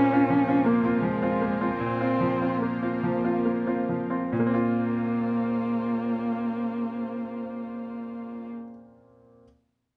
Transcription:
0.00 0.23 A#3 soft
0.00 0.12 C4 soft
0.00 0.66 C#4 medium
0.00 0.13 F4 soft
0.00 4.31 F4 soft
0.00 4.31 A#4 medium
0.00 4.27 C5 medium
0.12 0.28 C4 soft
0.12 0.28 F4 soft
0.30 0.58 F3 soft
0.48 0.63 C4 soft
0.48 0.63 F4 soft
0.64 1.02 A#3 medium
0.64 0.94 A#3 soft
0.84 1.00 C4 soft
0.84 1.00 F4 soft
1.00 1.31 F3 soft
1.00 1.77 G#3 medium
1.22 1.38 C4 soft
1.22 1.38 F4 soft
1.42 1.71 A#3 soft
1.61 1.77 C4 soft
1.61 1.78 F4 soft
1.77 1.99 A#2 soft
1.77 2.60 C4 medium
2.01 2.18 C4 soft
2.01 2.18 F4 soft
2.21 2.52 F3 soft
2.42 2.59 C4 soft
2.42 2.59 F4 soft
2.59 3.87 A#3 medium
2.59 2.94 A#3 soft
2.82 3.00 C4 soft
2.82 3.00 F4 soft
3.03 3.36 F3 soft
3.25 3.43 C4 soft
3.25 3.43 F4 soft
3.45 3.79 A#3 soft
3.67 3.86 C4 soft
3.67 3.86 F4 soft
3.89 4.23 F3 soft
4.10 4.29 C4 soft
4.10 4.30 F4 soft
4.31 8.49 A#2 soft
4.31 8.49 C#3 soft
4.31 8.48 A#3 medium
4.31 8.49 F4 soft
4.31 8.49 C5 soft
4.40 8.56 A#3 soft
4.47 8.63 C4 soft
4.54 8.70 F4 soft

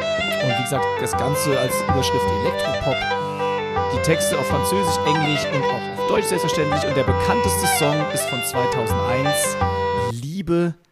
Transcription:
0.00 0.73 G2 medium
0.00 1.22 D3 medium
0.00 0.23 G3 medium
0.00 0.22 E5 loud
0.09 tabla te medium
0.19 0.32 F5 loud
0.19 tabla ke medium
0.23 1.73 G3 medium
0.28 0.41 E5 loud
0.28 tabla te medium
0.38 0.51 D5 loud
0.38 tabla tin medium
0.49 0.51 F5 medium
0.49 0.56 G5 medium
0.54 0.58 F5 medium
0.54 tabla na medium
0.73 2.70 G2 medium
0.73 tabla na medium
0.78 0.98 B4 medium
0.96 1.14 A4 medium
1.13 1.36 B4 medium
1.13 tabla na medium
1.13 tabla ge medium
1.23 3.19 D3 medium
1.34 1.54 C5 medium
1.52 1.70 D5 medium
1.52 tabla te medium
1.61 tabla te medium
1.70 2.21 G3 medium
1.70 1.88 C5 medium
1.70 tabla ke medium
1.80 tabla te medium
1.89 2.47 B4 loud
1.89 tabla na loud
1.89 tabla ge loud
2.21 3.69 G3 medium
2.26 tabla tin medium
2.26 tabla ge medium
2.45 2.54 C5 medium
2.45 tabla na medium
2.54 2.66 D5 medium
2.64 2.75 E5 loud
2.64 tabla na medium
2.70 4.66 G2 medium
2.70 2.81 D5 medium
2.82 2.93 E5 medium
2.91 3.03 F5 loud
3.01 3.12 G5 loud
3.01 tabla tin medium
3.10 3.20 B4 medium
3.20 5.13 D3 medium
3.39 3.60 B4 medium
3.39 tabla na medium
3.58 3.78 A4 medium
3.69 4.19 G3 medium
3.76 3.97 B4 medium
3.76 tabla na medium
3.76 tabla ge medium
3.94 4.15 C5 medium
3.94 tabla ge medium
4.13 4.34 D5 medium
4.13 tabla te medium
4.19 5.62 G3 medium
4.19 tabla te medium
4.31 4.52 C5 medium
4.31 tabla ke medium
4.41 tabla te medium
4.50 5.07 B4 loud
4.50 tabla na loud
4.50 tabla ge loud
4.67 6.60 G2 medium
4.87 tabla tin medium
4.87 tabla ge medium
5.05 5.16 B5 loud
5.05 tabla na medium
5.14 7.07 D3 medium
5.14 5.26 G5 loud
5.24 5.37 F5 loud
5.24 tabla te medium
5.34 5.46 E5 medium
5.34 tabla te medium
5.42 5.51 D5 medium
5.42 tabla ke medium
5.52 5.60 C5 loud
5.52 tabla te medium
5.61 6.11 G3 medium
5.61 5.71 B4 loud
5.61 tabla tin medium
5.69 5.79 G4 medium
5.98 6.17 B4 medium
5.98 tabla te medium
6.07 7.56 G3 medium
6.07 tabla te medium
6.16 6.36 A4 medium
6.16 tabla ke medium
6.26 tabla te medium
6.35 6.55 B4 medium
6.35 tabla te medium
6.44 tabla te medium
6.53 6.74 C5 medium
6.53 tabla ke medium
6.60 8.52 G2 medium
6.60 tabla te medium
6.72 6.78 D5 loud
6.72 tabla na medium
6.72 tabla ge medium
6.76 6.84 E5 medium
6.82 6.92 D5 medium
6.90 7.08 C5 medium
6.90 tabla te medium
7.07 8.97 D3 medium
7.07 7.65 B4 loud
7.07 tabla na loud
7.07 tabla ge loud
7.45 tabla tin medium
7.45 tabla ge medium
7.56 8.04 G3 medium
7.63 7.74 G5 loud
7.73 7.84 F5 loud
7.81 7.94 E5 loud
7.81 tabla na medium
7.92 8.02 D5 medium
8.00 8.12 C5 medium
8.00 tabla na medium
8.04 9.45 G3 medium
8.10 8.21 D5 loud
8.18 8.29 E5 loud
8.18 tabla tin medium
8.27 8.36 F5 medium
8.52 10.11 G2 medium
8.52 8.73 B4 medium
8.52 tabla na medium
8.72 8.91 A4 medium
8.89 9.10 B4 loud
8.89 tabla na medium
8.89 tabla ge medium
8.97 10.11 D3 medium
9.09 9.25 C5 loud
9.26 9.45 D5 loud
9.26 tabla na medium
9.43 9.93 G3 medium
9.43 9.62 C5 medium
9.60 10.11 B4 loud
9.60 tabla na loud
9.60 tabla ge loud
9.93 10.11 G3 medium
9.97 tabla tin medium
9.97 tabla ge medium

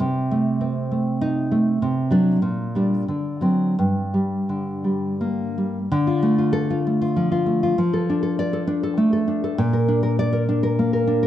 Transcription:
0.00 1.78 C3 medium
0.31 0.90 A3 medium
0.61 1.21 C4 medium
0.91 1.50 A3 medium
1.21 1.70 D#4 medium
1.51 1.82 A3 medium
1.82 2.41 C3 medium
2.11 2.39 F#3 medium
2.11 2.40 D4 medium
2.42 3.06 A#2 medium
2.75 3.05 G3 medium
2.75 3.06 D4 medium
3.08 3.76 D3 medium
3.41 3.74 F#3 medium
3.41 3.75 C4 medium
3.79 5.88 G2 medium
4.14 4.83 G3 medium
4.49 5.58 D3 soft
4.84 5.56 G3 soft
5.21 5.78 A#3 medium
5.58 5.92 G3 soft
5.92 7.73 D3 medium
6.07 6.37 F4 medium
6.23 6.85 A3 medium
6.38 6.69 F4 medium
6.53 6.78 A4 loud
6.70 7.00 F4 medium
6.87 7.45 A3 medium
7.02 7.30 F4 medium
7.16 7.77 F3 medium
7.32 7.62 F4 medium
7.46 7.77 A3 medium
7.63 7.78 F4 medium
7.78 9.54 F3 medium
7.93 8.22 A4 medium
8.10 8.66 D4 medium
8.23 8.39 A4 medium
8.39 8.62 D5 loud
8.53 8.82 A4 medium
8.67 9.26 D4 medium
8.83 9.12 A4 medium
8.97 9.57 A3 medium
9.13 9.43 A4 medium
9.28 9.58 D4 medium
9.44 9.58 A4 medium
9.58 11.27 A#2 loud
9.73 10.02 A#4 medium
9.88 10.47 D4 medium
10.03 10.19 A#4 medium
10.19 10.43 D5 loud
10.33 10.62 A#4 medium
10.49 11.06 D4 medium
10.63 10.92 A#4 medium
10.79 11.27 A#3 medium
10.93 11.22 A#4 medium
11.07 11.27 D4 medium
11.23 11.27 A#4 medium

